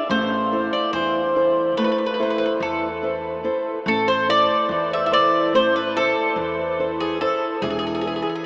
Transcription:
0.10 upright bass A1, steel-string acoustic guitar A3, bouzouki C5
0.52 steel-string acoustic guitar E4 A4 C5
0.73 bouzouki D5
0.93 upright bass E2, steel-string acoustic guitar E3, bouzouki C5
1.36 steel-string acoustic guitar E4 A4 C5
1.76 upright bass A1, steel-string acoustic guitar A3, bouzouki B4
1.84 bouzouki B4
1.92 bouzouki B4
1.98 bouzouki B4
2.06 bouzouki B4
2.14 bouzouki B4
2.19 steel-string acoustic guitar E4 A4 C5, bouzouki B4
2.30 bouzouki B4
2.38 bouzouki B4
2.46 bouzouki B4
2.60 upright bass E2, steel-string acoustic guitar E3, bouzouki A4
3.03 steel-string acoustic guitar E4 A4 C5
3.44 steel-string acoustic guitar E4 A4 C5
3.86 upright bass A1, steel-string acoustic guitar A3, bouzouki A4
4.08 bouzouki C5
4.28 steel-string acoustic guitar E4 A4 C5, bouzouki D5
4.69 upright bass E2, steel-string acoustic guitar E3
4.93 bouzouki E5
5.06 bouzouki E5
5.12 steel-string acoustic guitar E4 A4 C5, bouzouki D5
5.53 upright bass A1, steel-string acoustic guitar A3, bouzouki C5
5.76 bouzouki B4
5.96 steel-string acoustic guitar E4 A4 C5, bouzouki A4
6.36 upright bass E2, steel-string acoustic guitar E3
6.79 steel-string acoustic guitar E4 A4 C5
7.00 bouzouki G#4
7.21 steel-string acoustic guitar E4 A4 C5, bouzouki A4
7.62 upright bass E1, steel-string acoustic guitar E3, bouzouki G#4
7.70 bouzouki G#4
7.79 bouzouki G#4
7.87 bouzouki G#4
7.94 bouzouki G#4
8.01 steel-string acoustic guitar E4, bouzouki G#4
8.06 steel-string acoustic guitar G#4 B4, bouzouki G#4
8.16 bouzouki G#4
8.22 bouzouki G#4
8.29 bouzouki G#4
8.35 bouzouki G#4

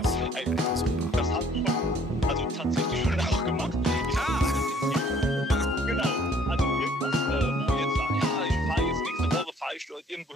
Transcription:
0.04 analog synth bass E1, string machine E3 G#3 E4, tine electric piano B3 D#4 F#4 G#4, clean electric guitar E4, kick, closed hi-hat
0.32 muted clean electric guitar stroke, closed hi-hat
0.46 analog synth bass E2, clean electric guitar B3, closed hi-hat
0.59 tine electric piano B3 D#4 F#4 G#4, snare, clap, closed hi-hat, tambourine
0.74 analog synth bass E1
0.86 analog synth bass E2, clean electric guitar A#3, kick, closed hi-hat
1.01 clean electric guitar G#3, closed hi-hat
1.13 analog synth bass E1, clean electric guitar G#3, tine electric piano B3 D#4 F#4 G#4, kick, closed hi-hat
1.41 analog synth bass E1, muted clean electric guitar stroke, closed hi-hat
1.55 clean electric guitar B3
1.67 clean electric guitar A#3, tine electric piano B3 D#4 F#4 G#4, snare, clap, closed hi-hat, tambourine
1.82 analog synth bass G#1
1.95 analog synth bass E1, muted clean electric guitar stroke, closed hi-hat
2.09 analog synth bass D#1, clean electric guitar G#3
2.22 analog synth bass E1, tine electric piano B3 D#4 F#4 G#4, string machine D#4, clean electric guitar E4, kick, closed hi-hat
2.50 muted clean electric guitar stroke, closed hi-hat
2.64 analog synth bass E2, clean electric guitar B3
2.77 tine electric piano B3 D#4 F#4 G#4, snare, clap, closed hi-hat, tambourine
2.91 analog synth bass E1
3.04 analog synth bass E2, clean electric guitar A#3, kick, closed hi-hat
3.19 clean electric guitar G#3, closed hi-hat
3.31 clean electric guitar G#3, tine electric piano B3 D#4 F#4 G#4, kick, closed hi-hat
3.46 analog synth bass E2
3.59 analog synth bass A#1, muted clean electric guitar stroke, closed hi-hat
3.73 analog synth bass B1, clean electric guitar B3
3.85 analog synth bass E2, clean electric guitar A#3, tine electric piano B3 D#4 F#4 G#4, analog synth lead B5, snare, clap, closed hi-hat, tambourine
4.00 analog synth bass E1
4.13 analog synth lead C#6, muted clean electric guitar stroke, kick, open hi-hat
4.28 analog synth bass C2, clean electric guitar G#3
4.40 analog synth bass C#2, string machine C#3 C4 F4, tine electric piano C4 D#4 F4 G#4, clean electric guitar C#4, kick, closed hi-hat
4.68 muted clean electric guitar stroke, closed hi-hat
4.82 analog synth bass C#3, clean electric guitar C4, closed hi-hat
4.95 tine electric piano C4 D#4 F4 G#4, analog synth lead G6, muted clean electric guitar stroke, snare, clap, closed hi-hat, tambourine
5.09 analog synth bass C#2
5.23 analog synth bass C#3, clean electric guitar A#3, kick, closed hi-hat
5.37 clean electric guitar G#3
5.50 analog synth bass C#2, clean electric guitar G#3, tine electric piano C4 D#4 F4 G#4, analog synth lead F6, kick, closed hi-hat
5.77 analog synth bass C#2, muted clean electric guitar stroke, closed hi-hat
5.92 clean electric guitar C4
6.04 clean electric guitar A#3, tine electric piano C4 D#4 F4 G#4, analog synth lead D#6, snare, clap, closed hi-hat, tambourine
6.19 analog synth bass F2
6.32 analog synth bass B1, muted clean electric guitar stroke, closed hi-hat
6.46 analog synth bass C2, clean electric guitar G#3
6.58 analog synth bass C#2, tine electric piano C4 D#4 F4 G#4, clean electric guitar C#4, string machine C#4, analog synth lead C#6, kick, closed hi-hat
6.86 muted clean electric guitar stroke, closed hi-hat
7.01 analog synth bass C#3, clean electric guitar C4, analog synth lead F6, closed hi-hat
7.13 tine electric piano C4 D#4 F4 G#4, snare, clap, closed hi-hat, tambourine
7.28 analog synth bass C#2
7.41 analog synth bass C#3, clean electric guitar A#3, analog synth lead D#6, kick, closed hi-hat
7.55 clean electric guitar G#3
7.68 analog synth bass C#3, clean electric guitar G#3, tine electric piano C4 D#4 F4 G#4, analog synth lead C#6, kick, closed hi-hat
7.95 muted clean electric guitar stroke, kick, closed hi-hat
8.10 analog synth bass G#2, clean electric guitar C4
8.22 clean electric guitar A#3, tine electric piano C4 D#4 F4 G#4, analog synth lead A#5, snare, clap, closed hi-hat, tambourine
8.50 analog synth bass D#2, muted clean electric guitar stroke, kick, closed hi-hat
8.64 clean electric guitar G#3
8.76 analog synth bass E1, string machine G#3 D#4 E4, tine electric piano B3 D#4 F#4 G#4, clean electric guitar E4, analog synth lead B5, kick, closed hi-hat
9.05 analog synth lead D#6, muted clean electric guitar stroke, closed hi-hat
9.19 analog synth bass E2, clean electric guitar B3, closed hi-hat
9.31 tine electric piano B3 D#4 F#4 G#4, analog synth lead E6, snare, clap, closed hi-hat, tambourine

